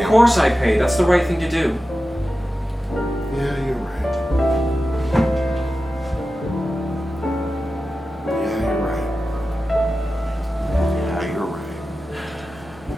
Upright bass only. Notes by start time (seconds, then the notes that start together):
0.01 C2
2.15 G1
3.97 C#2
4.31 C2
6.12 A2
6.46 D2
8.60 A1
10.73 D2
12.88 A2